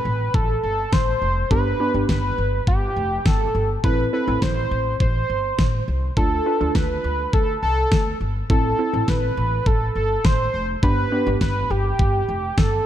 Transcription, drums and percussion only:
0.34 kick loud
0.93 kick loud
0.93 snare loud
1.51 kick loud
2.09 kick loud
2.09 snare loud
2.67 kick loud
3.26 kick loud
3.26 snare medium
3.84 kick loud
4.42 kick loud
4.42 snare loud
5.00 kick loud
5.59 kick loud
5.59 snare loud
6.17 kick loud
6.75 kick loud
6.75 snare loud
7.33 kick loud
7.92 kick loud
7.92 snare loud
8.50 kick loud
9.08 kick loud
9.08 snare loud
9.66 kick loud
10.25 kick loud
10.25 snare loud
10.83 kick loud
11.41 kick loud
11.41 snare loud
11.99 kick loud
12.58 kick loud
12.58 snare medium

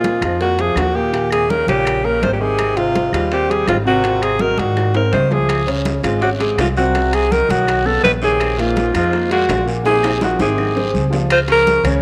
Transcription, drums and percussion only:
0.04 high bongo medium
0.04 high conga medium
0.04 high timbale medium
0.04 low timbale medium
0.22 high conga soft
0.22 high timbale medium
0.22 claves medium
0.41 high bongo medium
0.41 high conga soft
0.59 high conga soft
0.59 high timbale medium
0.76 high bongo medium
0.76 low bongo medium
0.76 high conga soft
0.76 high timbale medium
0.76 low timbale medium
0.76 claves medium
1.14 high bongo medium
1.14 high conga soft
1.14 high timbale medium
1.31 high conga soft
1.31 high timbale medium
1.31 claves medium
1.50 high bongo medium
1.50 high conga medium
1.50 low timbale medium
1.68 high bongo soft
1.68 high conga medium
1.68 high timbale medium
1.85 high bongo medium
1.85 high conga soft
1.85 high timbale medium
1.85 claves medium
2.04 high bongo soft
2.04 high conga soft
2.23 high bongo medium
2.23 low bongo medium
2.23 high conga medium
2.23 high timbale medium
2.23 low timbale medium
2.42 high bongo soft
2.59 high bongo medium
2.59 high conga soft
2.59 high timbale medium
2.59 claves medium
2.77 high conga soft
2.77 high timbale medium
2.95 high bongo medium
2.95 high conga medium
2.95 high timbale medium
2.95 low timbale medium
3.13 high conga soft
3.13 high timbale medium
3.13 claves medium
3.31 high bongo medium
3.31 high conga soft
3.50 high conga soft
3.50 high timbale medium
3.67 high bongo medium
3.67 low bongo medium
3.67 high conga soft
3.67 high timbale medium
3.67 low timbale medium
3.67 claves medium
4.03 high bongo medium
4.03 high conga soft
4.03 high timbale medium
4.22 high conga soft
4.22 high timbale medium
4.22 claves medium
4.39 high bongo medium
4.39 high conga medium
4.39 low timbale soft
4.58 high bongo soft
4.58 high conga medium
4.58 high timbale medium
4.77 high bongo medium
4.77 high conga soft
4.77 high timbale medium
4.77 claves medium
4.94 high bongo soft
4.94 high conga soft
4.94 high timbale loud
5.13 high bongo medium
5.13 low bongo medium
5.13 high conga medium
5.13 low timbale medium
5.31 high bongo soft
5.31 high conga medium
5.31 low timbale medium
5.49 high bongo medium
5.49 high conga soft
5.49 high timbale medium
5.49 long guiro medium
5.49 claves medium
5.68 high conga soft
5.68 high timbale medium
5.85 high bongo medium
5.85 high conga medium
5.85 high timbale medium
5.85 low timbale medium
5.85 short guiro medium
6.04 high conga soft
6.04 high timbale medium
6.04 short guiro medium
6.04 claves medium
6.22 high bongo medium
6.22 high conga soft
6.22 long guiro medium
6.40 high conga soft
6.40 high timbale medium
6.58 high bongo medium
6.58 low bongo medium
6.58 high timbale medium
6.58 low timbale medium
6.58 short guiro medium
6.58 claves medium
6.77 high conga medium
6.77 short guiro medium
6.95 high bongo medium
6.95 high conga soft
6.95 high timbale medium
6.95 long guiro medium
7.13 high conga soft
7.13 high timbale medium
7.13 claves medium
7.32 high bongo medium
7.32 high conga medium
7.32 low timbale soft
7.32 short guiro medium
7.50 high bongo soft
7.50 high conga medium
7.50 high timbale medium
7.50 short guiro medium
7.67 high bongo medium
7.67 high conga soft
7.67 high timbale medium
7.67 long guiro medium
7.67 claves medium
7.87 high bongo soft
7.87 high conga soft
8.04 high bongo medium
8.04 low bongo medium
8.04 high conga medium
8.04 high timbale medium
8.04 low timbale medium
8.04 short guiro medium
8.22 high bongo soft
8.22 short guiro medium
8.40 high bongo medium
8.40 high conga soft
8.40 high timbale medium
8.40 long guiro medium
8.40 claves medium
8.59 high conga soft
8.59 high timbale medium
8.76 high bongo medium
8.76 high conga medium
8.76 high timbale medium
8.76 low timbale medium
8.76 short guiro medium
8.94 high conga soft
8.94 high timbale medium
8.94 short guiro medium
8.94 claves medium
9.13 high bongo medium
9.13 high conga soft
9.13 long guiro medium
9.31 high conga soft
9.31 high timbale medium
9.49 high bongo medium
9.49 low bongo medium
9.49 high conga soft
9.49 high timbale medium
9.49 low timbale medium
9.49 short guiro medium
9.49 claves medium
9.68 short guiro medium
9.85 high bongo medium
9.85 high conga soft
9.85 high timbale medium
9.85 long guiro medium
10.03 high bongo medium
10.03 high conga soft
10.03 high timbale loud
10.03 claves medium
10.21 high bongo medium
10.21 high conga medium
10.21 high timbale medium
10.21 short guiro medium
10.39 high conga medium
10.39 high timbale medium
10.39 short guiro medium
10.58 low bongo medium
10.58 high conga soft
10.58 long guiro medium
10.58 claves medium
10.77 low bongo medium
10.77 high conga soft
10.95 high conga medium
10.95 short guiro medium
11.13 low bongo medium
11.13 low timbale medium
11.13 short guiro medium
11.30 high bongo medium
11.30 high conga soft
11.30 high timbale loud
11.30 long guiro medium
11.30 claves medium
11.48 high bongo soft
11.48 high conga soft
11.48 high timbale medium
11.67 high bongo medium
11.67 high conga loud
11.67 short guiro medium
11.85 high conga soft
11.85 low conga medium
11.85 high timbale medium
11.85 short guiro medium
11.85 claves medium

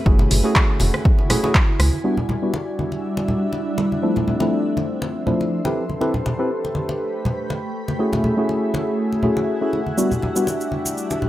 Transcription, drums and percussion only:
0.06 kick loud
0.19 muted conga medium
0.19 low conga medium
0.30 open hi-hat loud
0.30 low conga medium
0.55 kick loud
0.55 clap loud
0.55 muted conga medium
0.80 open hi-hat medium
0.80 muted conga medium
0.80 high conga medium
0.94 cross-stick medium
0.94 high conga medium
1.05 kick loud
1.19 muted conga medium
1.30 cross-stick medium
1.30 open hi-hat loud
1.30 low conga medium
1.44 muted conga medium
1.55 kick loud
1.55 clap loud
1.80 cross-stick medium
1.80 open hi-hat medium
1.80 muted conga soft
1.93 high conga medium
2.04 crash medium
2.17 low conga medium
2.29 muted conga soft
2.29 low conga medium
2.54 muted conga medium
2.79 high conga medium
2.92 muted conga soft
3.17 muted conga medium
3.28 low conga medium
3.53 muted conga soft
3.78 muted conga medium
3.92 high conga medium
4.16 muted conga soft
4.16 low conga medium
4.28 low conga medium
4.40 muted conga medium
4.77 muted conga medium
4.77 high conga medium
5.02 muted conga medium
5.27 low conga medium
5.41 muted conga soft
5.65 muted conga medium
5.90 high conga medium
6.01 muted conga soft
6.14 low conga medium
6.26 muted conga medium
6.26 low conga medium
6.65 muted conga soft
6.75 high conga medium
6.89 muted conga medium
7.25 muted conga soft
7.25 low conga medium
7.50 muted conga medium
7.88 muted conga soft
7.88 high conga medium
8.13 muted conga medium
8.13 low conga medium
8.24 low conga medium
8.49 muted conga soft
8.74 muted conga medium
8.74 high conga medium
9.13 muted conga soft
9.23 low conga medium
9.37 muted conga medium
9.73 muted conga soft
9.87 high conga medium
9.98 cabasa medium
10.12 low conga medium
10.12 cabasa soft
10.22 muted conga soft
10.22 low conga medium
10.36 cabasa medium
10.47 muted conga medium
10.47 cabasa medium
10.61 cabasa soft
10.72 high conga medium
10.86 muted conga soft
10.86 cabasa medium
10.97 cabasa medium
11.10 muted conga medium
11.10 cabasa soft
11.22 low conga medium

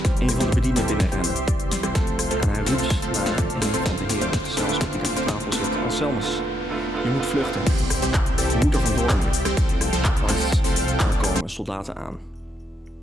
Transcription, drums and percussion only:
0.05 kick loud
0.05 snare soft
0.05 closed hi-hat medium
0.05 shaker soft
0.17 closed hi-hat soft
0.17 shaker soft
0.29 cross-stick medium
0.29 open hi-hat loud
0.29 shaker medium
0.40 snare soft
0.40 closed hi-hat soft
0.40 shaker soft
0.52 kick loud
0.52 closed hi-hat medium
0.52 shaker soft
0.64 closed hi-hat soft
0.64 shaker soft
0.76 snare soft
0.76 open hi-hat medium
0.76 shaker medium
0.88 closed hi-hat soft
0.88 shaker soft
1.00 kick loud
1.00 snare soft
1.00 closed hi-hat medium
1.00 shaker soft
1.12 closed hi-hat soft
1.12 shaker soft
1.24 open hi-hat loud
1.24 shaker medium
1.36 closed hi-hat soft
1.36 shaker soft
1.48 kick loud
1.48 closed hi-hat medium
1.48 shaker soft
1.60 closed hi-hat soft
1.60 shaker soft
1.71 snare medium
1.71 open hi-hat medium
1.71 shaker medium
1.83 cross-stick medium
1.83 closed hi-hat soft
1.83 shaker soft
1.95 kick loud
1.95 snare medium
1.95 closed hi-hat medium
1.95 shaker soft
2.07 closed hi-hat soft
2.07 shaker soft
2.19 cross-stick medium
2.19 open hi-hat loud
2.19 shaker medium
2.31 closed hi-hat soft
2.31 shaker soft
2.43 kick loud
2.43 closed hi-hat medium
2.43 shaker soft
2.55 closed hi-hat soft
2.55 shaker soft
2.66 snare medium
2.66 open hi-hat medium
2.66 shaker medium
2.78 closed hi-hat soft
2.78 shaker soft
2.90 kick loud
2.90 snare medium
2.90 closed hi-hat medium
2.90 shaker soft
3.02 closed hi-hat soft
3.02 shaker soft
3.14 open hi-hat loud
3.14 shaker medium
3.26 snare medium
3.26 closed hi-hat soft
3.26 shaker soft
3.38 kick loud
3.38 closed hi-hat medium
3.38 shaker soft
3.50 closed hi-hat soft
3.50 shaker soft
3.62 cross-stick medium
3.62 snare medium
3.62 open hi-hat medium
3.62 shaker medium
3.74 closed hi-hat soft
3.74 shaker soft
3.86 kick loud
3.86 snare medium
3.86 closed hi-hat medium
3.86 shaker soft
3.98 closed hi-hat soft
3.98 shaker soft
4.09 snare medium
4.09 open hi-hat loud
4.09 shaker medium
4.21 closed hi-hat soft
4.21 shaker soft
4.33 kick loud
4.33 snare medium
4.33 closed hi-hat medium
4.33 shaker soft
4.45 closed hi-hat soft
4.45 shaker soft
4.57 snare medium
4.57 open hi-hat medium
4.57 shaker medium
4.69 closed hi-hat soft
4.69 shaker soft
4.81 kick loud
4.81 snare medium
4.81 closed hi-hat medium
4.81 shaker soft
4.93 closed hi-hat soft
4.93 shaker soft
5.05 snare medium
5.05 open hi-hat loud
5.05 shaker medium
5.16 closed hi-hat soft
5.16 shaker soft
5.28 kick loud
5.28 snare medium
5.28 closed hi-hat medium
5.28 shaker soft
5.40 closed hi-hat soft
5.40 shaker soft
5.52 snare medium
5.52 open hi-hat loud
5.52 shaker medium
5.64 closed hi-hat soft
5.64 shaker soft
7.67 kick loud
7.67 closed hi-hat medium
7.67 crash loud
7.67 shaker soft
7.78 closed hi-hat soft
7.78 shaker soft
7.90 cross-stick medium
7.90 open hi-hat loud
7.90 shaker medium
8.02 closed hi-hat soft
8.02 shaker soft
8.14 kick loud
8.14 clap loud
8.14 closed hi-hat medium
8.14 shaker soft
8.26 closed hi-hat soft
8.26 shaker soft
8.38 open hi-hat loud
8.38 shaker medium
8.50 closed hi-hat soft
8.50 shaker soft
8.62 kick loud
8.62 closed hi-hat medium
8.62 shaker soft
8.74 closed hi-hat soft
8.74 shaker soft
8.86 open hi-hat loud
8.86 shaker medium
8.98 closed hi-hat soft
8.98 shaker soft
9.09 kick loud
9.09 clap loud
9.09 closed hi-hat medium
9.09 shaker soft
9.21 closed hi-hat soft
9.21 shaker soft
9.33 open hi-hat loud
9.33 shaker medium
9.45 cross-stick medium
9.45 closed hi-hat soft
9.45 shaker soft
9.57 kick loud
9.57 closed hi-hat medium
9.57 shaker soft
9.69 closed hi-hat soft
9.69 shaker soft
9.81 cross-stick medium
9.81 open hi-hat loud
9.81 shaker medium
9.93 closed hi-hat soft
9.93 shaker soft
10.05 kick loud
10.05 clap loud
10.05 closed hi-hat medium
10.05 shaker soft
10.17 closed hi-hat soft
10.17 shaker soft
10.28 clap medium
10.28 open hi-hat loud
10.28 shaker medium
10.41 closed hi-hat soft
10.41 shaker soft
10.52 kick loud
10.52 closed hi-hat medium
10.52 shaker soft
10.64 open hi-hat medium
10.64 shaker soft
10.76 open hi-hat loud
10.76 shaker medium
10.88 closed hi-hat soft
10.88 shaker soft
11.00 kick loud
11.00 clap loud
11.00 closed hi-hat medium
11.00 shaker soft
11.12 closed hi-hat soft
11.12 shaker soft
11.24 cross-stick medium
11.24 open hi-hat loud
11.24 shaker medium
11.36 closed hi-hat soft
11.36 shaker soft

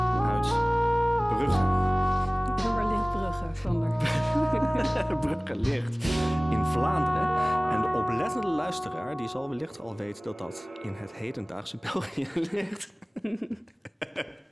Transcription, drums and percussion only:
0.47 brush sweep soft
0.47 snare soft
0.47 hi-hat pedal soft
1.51 brush sweep soft
1.51 snare soft
2.58 brush sweep soft
2.58 snare soft
2.58 hi-hat pedal medium
3.68 brush sweep soft
4.83 brush sweep soft
4.83 snare soft
4.83 hi-hat pedal soft
5.63 snare soft
6.04 kick soft
6.04 crash medium
6.85 cymbal swell soft

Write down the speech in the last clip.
uit Brugge. En waar ligt Brugge, Sander? Brugge ligt in Vlaanderen. En de oplettende luisteraar die zal wellicht al weten dat dat in het hedendaagse België ligt.